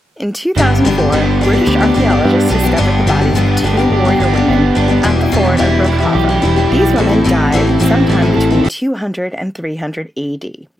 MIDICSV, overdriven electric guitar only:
0, 0, Header, 1, 2, 480
1, 0, Start_track
1, 0, Key_signature, 1, "major"
1, 0, Tempo, 557621
1, 486, Time_signature, 4, 2, 24, 8
1, 7478, End_track
2, 0, Start_track
2, 0, Title_t, "Overdriven electric guitar"
2, 0, Program_c, 0, 29
2, 487, Note_on_c, 0, 43, 62
2, 727, Note_on_c, 0, 50, 68
2, 982, Note_on_c, 0, 59, 60
2, 1220, Note_on_c, 0, 62, 61
2, 1448, Note_on_c, 0, 67, 70
2, 1684, Note_off_c, 0, 62, 0
2, 1688, Note_off_c, 0, 43, 0
2, 1695, Note_on_c, 0, 62, 61
2, 1929, Note_off_c, 0, 50, 0
2, 1931, Note_off_c, 0, 59, 0
2, 1934, Note_on_c, 0, 59, 60
2, 2154, Note_off_c, 0, 62, 0
2, 2164, Note_on_c, 0, 62, 66
2, 2411, Note_on_c, 0, 43, 68
2, 2647, Note_on_c, 0, 50, 66
2, 2896, Note_off_c, 0, 59, 0
2, 2900, Note_on_c, 0, 59, 63
2, 3134, Note_off_c, 0, 62, 0
2, 3145, Note_on_c, 0, 62, 59
2, 3375, Note_off_c, 0, 67, 0
2, 3378, Note_on_c, 0, 67, 70
2, 3604, Note_off_c, 0, 62, 0
2, 3611, Note_off_c, 0, 43, 0
2, 3615, Note_on_c, 0, 62, 60
2, 3849, Note_off_c, 0, 50, 0
2, 3853, Note_off_c, 0, 59, 0
2, 3864, Note_on_c, 0, 59, 59
2, 4092, Note_off_c, 0, 62, 0
2, 4102, Note_on_c, 0, 62, 63
2, 4331, Note_on_c, 0, 40, 66
2, 4334, Note_off_c, 0, 67, 0
2, 4336, Note_off_c, 0, 62, 0
2, 4337, Note_off_c, 0, 59, 0
2, 4578, Note_on_c, 0, 47, 62
2, 4804, Note_on_c, 0, 55, 67
2, 5042, Note_on_c, 0, 64, 60
2, 5279, Note_on_c, 0, 67, 74
2, 5517, Note_off_c, 0, 64, 0
2, 5528, Note_on_c, 0, 64, 59
2, 5530, Note_off_c, 0, 40, 0
2, 5752, Note_off_c, 0, 55, 0
2, 5762, Note_on_c, 0, 55, 59
2, 5774, Note_off_c, 0, 47, 0
2, 6004, Note_off_c, 0, 67, 0
2, 6005, Note_on_c, 0, 45, 63
2, 6006, Note_off_c, 0, 55, 0
2, 6008, Note_off_c, 0, 64, 0
2, 6228, Note_off_c, 0, 45, 0
2, 6238, Note_on_c, 0, 45, 64
2, 6483, Note_on_c, 0, 52, 64
2, 6724, Note_on_c, 0, 60, 66
2, 6967, Note_on_c, 0, 64, 58
2, 7198, Note_on_c, 0, 69, 71
2, 7424, Note_off_c, 0, 64, 0
2, 7435, Note_on_c, 0, 64, 62
2, 7442, Note_off_c, 0, 45, 0
2, 7478, Note_off_c, 0, 52, 0
2, 7478, Note_off_c, 0, 60, 0
2, 7478, Note_off_c, 0, 64, 0
2, 7478, Note_off_c, 0, 69, 0
2, 7478, End_track
0, 0, End_of_file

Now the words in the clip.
In 2004, British archaeologists discovered the bodies of two warrior women at the fort of Brocavum. These women died sometime between 200 and 300 AD.